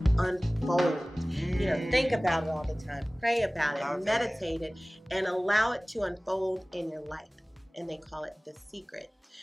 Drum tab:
HH |xxxxxxxxxxxxxxxx|xxxxxxxxxxxxxxxx|xxxxxxxxxxxxxxxx|
CP |----x-------x---|----x-------x---|----x-x-----x---|
BD |o-------o-o---o-|o-------o-------|o-----o-o-o---o-|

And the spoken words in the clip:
unfold. Mm. You know, think mm. about it all the time, pray about it, meditate it, and allow it to unfold in your life. And they call it The Secret.